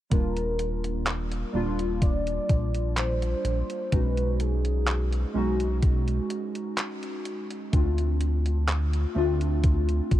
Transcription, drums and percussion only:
0, 0, Header, 1, 2, 480
1, 0, Start_track
1, 0, Tempo, 952381
1, 58, Time_signature, 4, 2, 24, 8
1, 5140, End_track
2, 0, Start_track
2, 0, Title_t, "Drums"
2, 57, Note_on_c, 9, 42, 84
2, 58, Note_on_c, 9, 36, 107
2, 108, Note_off_c, 9, 36, 0
2, 108, Note_off_c, 9, 42, 0
2, 184, Note_on_c, 9, 42, 37
2, 234, Note_off_c, 9, 42, 0
2, 298, Note_on_c, 9, 42, 62
2, 348, Note_off_c, 9, 42, 0
2, 424, Note_on_c, 9, 42, 37
2, 475, Note_off_c, 9, 42, 0
2, 537, Note_on_c, 9, 39, 108
2, 537, Note_on_c, 9, 42, 87
2, 588, Note_off_c, 9, 39, 0
2, 588, Note_off_c, 9, 42, 0
2, 663, Note_on_c, 9, 42, 35
2, 714, Note_off_c, 9, 42, 0
2, 904, Note_on_c, 9, 42, 37
2, 954, Note_off_c, 9, 42, 0
2, 1018, Note_on_c, 9, 36, 102
2, 1018, Note_on_c, 9, 42, 85
2, 1068, Note_off_c, 9, 36, 0
2, 1069, Note_off_c, 9, 42, 0
2, 1144, Note_on_c, 9, 42, 37
2, 1195, Note_off_c, 9, 42, 0
2, 1258, Note_on_c, 9, 36, 97
2, 1258, Note_on_c, 9, 42, 61
2, 1308, Note_off_c, 9, 36, 0
2, 1308, Note_off_c, 9, 42, 0
2, 1384, Note_on_c, 9, 42, 38
2, 1434, Note_off_c, 9, 42, 0
2, 1498, Note_on_c, 9, 39, 106
2, 1498, Note_on_c, 9, 42, 88
2, 1548, Note_off_c, 9, 39, 0
2, 1548, Note_off_c, 9, 42, 0
2, 1624, Note_on_c, 9, 42, 36
2, 1674, Note_off_c, 9, 42, 0
2, 1737, Note_on_c, 9, 42, 63
2, 1788, Note_off_c, 9, 42, 0
2, 1863, Note_on_c, 9, 42, 36
2, 1913, Note_off_c, 9, 42, 0
2, 1977, Note_on_c, 9, 42, 87
2, 1978, Note_on_c, 9, 36, 109
2, 2027, Note_off_c, 9, 42, 0
2, 2028, Note_off_c, 9, 36, 0
2, 2103, Note_on_c, 9, 42, 38
2, 2153, Note_off_c, 9, 42, 0
2, 2217, Note_on_c, 9, 42, 64
2, 2267, Note_off_c, 9, 42, 0
2, 2342, Note_on_c, 9, 42, 38
2, 2393, Note_off_c, 9, 42, 0
2, 2456, Note_on_c, 9, 39, 110
2, 2456, Note_on_c, 9, 42, 89
2, 2507, Note_off_c, 9, 39, 0
2, 2507, Note_off_c, 9, 42, 0
2, 2583, Note_on_c, 9, 42, 36
2, 2633, Note_off_c, 9, 42, 0
2, 2822, Note_on_c, 9, 42, 39
2, 2873, Note_off_c, 9, 42, 0
2, 2936, Note_on_c, 9, 42, 85
2, 2937, Note_on_c, 9, 36, 108
2, 2987, Note_off_c, 9, 42, 0
2, 2988, Note_off_c, 9, 36, 0
2, 3063, Note_on_c, 9, 42, 36
2, 3114, Note_off_c, 9, 42, 0
2, 3177, Note_on_c, 9, 42, 61
2, 3227, Note_off_c, 9, 42, 0
2, 3303, Note_on_c, 9, 42, 37
2, 3353, Note_off_c, 9, 42, 0
2, 3417, Note_on_c, 9, 39, 114
2, 3417, Note_on_c, 9, 42, 88
2, 3467, Note_off_c, 9, 39, 0
2, 3467, Note_off_c, 9, 42, 0
2, 3543, Note_on_c, 9, 42, 36
2, 3593, Note_off_c, 9, 42, 0
2, 3657, Note_on_c, 9, 42, 62
2, 3707, Note_off_c, 9, 42, 0
2, 3783, Note_on_c, 9, 42, 36
2, 3833, Note_off_c, 9, 42, 0
2, 3897, Note_on_c, 9, 36, 111
2, 3897, Note_on_c, 9, 42, 84
2, 3947, Note_off_c, 9, 42, 0
2, 3948, Note_off_c, 9, 36, 0
2, 4023, Note_on_c, 9, 42, 36
2, 4073, Note_off_c, 9, 42, 0
2, 4136, Note_on_c, 9, 42, 62
2, 4187, Note_off_c, 9, 42, 0
2, 4263, Note_on_c, 9, 42, 37
2, 4313, Note_off_c, 9, 42, 0
2, 4377, Note_on_c, 9, 39, 109
2, 4377, Note_on_c, 9, 42, 86
2, 4428, Note_off_c, 9, 39, 0
2, 4428, Note_off_c, 9, 42, 0
2, 4503, Note_on_c, 9, 42, 34
2, 4553, Note_off_c, 9, 42, 0
2, 4743, Note_on_c, 9, 42, 38
2, 4793, Note_off_c, 9, 42, 0
2, 4857, Note_on_c, 9, 42, 84
2, 4858, Note_on_c, 9, 36, 110
2, 4907, Note_off_c, 9, 42, 0
2, 4908, Note_off_c, 9, 36, 0
2, 4983, Note_on_c, 9, 42, 37
2, 5034, Note_off_c, 9, 42, 0
2, 5098, Note_on_c, 9, 36, 102
2, 5098, Note_on_c, 9, 42, 60
2, 5140, Note_off_c, 9, 36, 0
2, 5140, Note_off_c, 9, 42, 0
2, 5140, End_track
0, 0, End_of_file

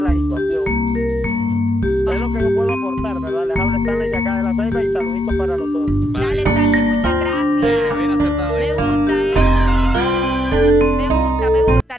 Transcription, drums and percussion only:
0, 0, Header, 1, 2, 480
1, 0, Start_track
1, 0, Key_signature, -2, "minor"
1, 0, Tempo, 580271
1, 543, Time_signature, 5, 2, 24, 8
1, 9763, End_track
2, 0, Start_track
2, 0, Title_t, "Frame drum"
2, 5339, Note_on_c, 9, 64, 58
2, 5422, Note_off_c, 9, 64, 0
2, 5822, Note_on_c, 9, 64, 17
2, 5905, Note_off_c, 9, 64, 0
2, 6058, Note_on_c, 9, 64, 17
2, 6141, Note_off_c, 9, 64, 0
2, 6300, Note_on_c, 9, 64, 16
2, 6383, Note_off_c, 9, 64, 0
2, 6540, Note_on_c, 9, 64, 44
2, 6623, Note_off_c, 9, 64, 0
2, 7498, Note_on_c, 9, 64, 15
2, 7581, Note_off_c, 9, 64, 0
2, 7740, Note_on_c, 9, 64, 51
2, 7822, Note_off_c, 9, 64, 0
2, 8218, Note_on_c, 9, 64, 17
2, 8301, Note_off_c, 9, 64, 0
2, 8463, Note_on_c, 9, 64, 17
2, 8546, Note_off_c, 9, 64, 0
2, 8940, Note_on_c, 9, 64, 40
2, 9022, Note_off_c, 9, 64, 0
2, 9763, End_track
0, 0, End_of_file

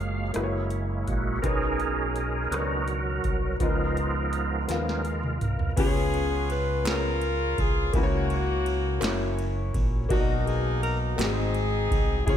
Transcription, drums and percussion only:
0, 0, Header, 1, 2, 480
1, 0, Start_track
1, 0, Tempo, 722022
1, 955, Time_signature, 6, 3, 24, 8
1, 8218, End_track
2, 0, Start_track
2, 0, Title_t, "Drums"
2, 226, Note_on_c, 9, 42, 74
2, 239, Note_on_c, 9, 37, 75
2, 293, Note_off_c, 9, 42, 0
2, 305, Note_off_c, 9, 37, 0
2, 468, Note_on_c, 9, 42, 42
2, 535, Note_off_c, 9, 42, 0
2, 715, Note_on_c, 9, 42, 38
2, 717, Note_on_c, 9, 36, 65
2, 781, Note_off_c, 9, 42, 0
2, 783, Note_off_c, 9, 36, 0
2, 955, Note_on_c, 9, 36, 89
2, 955, Note_on_c, 9, 42, 65
2, 1021, Note_off_c, 9, 42, 0
2, 1022, Note_off_c, 9, 36, 0
2, 1194, Note_on_c, 9, 42, 35
2, 1260, Note_off_c, 9, 42, 0
2, 1433, Note_on_c, 9, 42, 43
2, 1500, Note_off_c, 9, 42, 0
2, 1676, Note_on_c, 9, 42, 72
2, 1689, Note_on_c, 9, 37, 90
2, 1743, Note_off_c, 9, 42, 0
2, 1756, Note_off_c, 9, 37, 0
2, 1912, Note_on_c, 9, 42, 39
2, 1978, Note_off_c, 9, 42, 0
2, 2154, Note_on_c, 9, 42, 38
2, 2159, Note_on_c, 9, 36, 74
2, 2220, Note_off_c, 9, 42, 0
2, 2225, Note_off_c, 9, 36, 0
2, 2394, Note_on_c, 9, 42, 59
2, 2396, Note_on_c, 9, 36, 95
2, 2461, Note_off_c, 9, 42, 0
2, 2463, Note_off_c, 9, 36, 0
2, 2640, Note_on_c, 9, 42, 36
2, 2706, Note_off_c, 9, 42, 0
2, 2877, Note_on_c, 9, 42, 48
2, 2944, Note_off_c, 9, 42, 0
2, 3116, Note_on_c, 9, 42, 83
2, 3129, Note_on_c, 9, 38, 40
2, 3182, Note_off_c, 9, 42, 0
2, 3196, Note_off_c, 9, 38, 0
2, 3252, Note_on_c, 9, 38, 47
2, 3319, Note_off_c, 9, 38, 0
2, 3355, Note_on_c, 9, 42, 39
2, 3422, Note_off_c, 9, 42, 0
2, 3480, Note_on_c, 9, 47, 52
2, 3546, Note_off_c, 9, 47, 0
2, 3599, Note_on_c, 9, 42, 38
2, 3599, Note_on_c, 9, 45, 76
2, 3665, Note_off_c, 9, 42, 0
2, 3665, Note_off_c, 9, 45, 0
2, 3718, Note_on_c, 9, 43, 72
2, 3785, Note_off_c, 9, 43, 0
2, 3838, Note_on_c, 9, 51, 64
2, 3839, Note_on_c, 9, 36, 121
2, 3839, Note_on_c, 9, 49, 100
2, 3904, Note_off_c, 9, 51, 0
2, 3905, Note_off_c, 9, 49, 0
2, 3906, Note_off_c, 9, 36, 0
2, 4080, Note_on_c, 9, 51, 37
2, 4147, Note_off_c, 9, 51, 0
2, 4320, Note_on_c, 9, 51, 49
2, 4386, Note_off_c, 9, 51, 0
2, 4557, Note_on_c, 9, 51, 72
2, 4560, Note_on_c, 9, 39, 98
2, 4570, Note_on_c, 9, 38, 100
2, 4624, Note_off_c, 9, 51, 0
2, 4626, Note_off_c, 9, 39, 0
2, 4636, Note_off_c, 9, 38, 0
2, 4797, Note_on_c, 9, 51, 44
2, 4863, Note_off_c, 9, 51, 0
2, 5040, Note_on_c, 9, 51, 43
2, 5041, Note_on_c, 9, 36, 92
2, 5107, Note_off_c, 9, 36, 0
2, 5107, Note_off_c, 9, 51, 0
2, 5275, Note_on_c, 9, 51, 62
2, 5277, Note_on_c, 9, 36, 106
2, 5342, Note_off_c, 9, 51, 0
2, 5343, Note_off_c, 9, 36, 0
2, 5519, Note_on_c, 9, 51, 38
2, 5586, Note_off_c, 9, 51, 0
2, 5758, Note_on_c, 9, 51, 47
2, 5825, Note_off_c, 9, 51, 0
2, 5994, Note_on_c, 9, 39, 103
2, 5998, Note_on_c, 9, 51, 74
2, 6011, Note_on_c, 9, 38, 102
2, 6060, Note_off_c, 9, 39, 0
2, 6065, Note_off_c, 9, 51, 0
2, 6077, Note_off_c, 9, 38, 0
2, 6240, Note_on_c, 9, 51, 43
2, 6306, Note_off_c, 9, 51, 0
2, 6478, Note_on_c, 9, 36, 96
2, 6478, Note_on_c, 9, 51, 44
2, 6544, Note_off_c, 9, 36, 0
2, 6545, Note_off_c, 9, 51, 0
2, 6716, Note_on_c, 9, 36, 118
2, 6717, Note_on_c, 9, 51, 68
2, 6783, Note_off_c, 9, 36, 0
2, 6784, Note_off_c, 9, 51, 0
2, 6964, Note_on_c, 9, 51, 35
2, 7030, Note_off_c, 9, 51, 0
2, 7201, Note_on_c, 9, 51, 48
2, 7268, Note_off_c, 9, 51, 0
2, 7438, Note_on_c, 9, 39, 93
2, 7441, Note_on_c, 9, 51, 82
2, 7453, Note_on_c, 9, 38, 111
2, 7504, Note_off_c, 9, 39, 0
2, 7507, Note_off_c, 9, 51, 0
2, 7520, Note_off_c, 9, 38, 0
2, 7675, Note_on_c, 9, 51, 42
2, 7742, Note_off_c, 9, 51, 0
2, 7921, Note_on_c, 9, 36, 88
2, 7923, Note_on_c, 9, 51, 44
2, 7987, Note_off_c, 9, 36, 0
2, 7990, Note_off_c, 9, 51, 0
2, 8159, Note_on_c, 9, 36, 114
2, 8161, Note_on_c, 9, 51, 71
2, 8218, Note_off_c, 9, 36, 0
2, 8218, Note_off_c, 9, 51, 0
2, 8218, End_track
0, 0, End_of_file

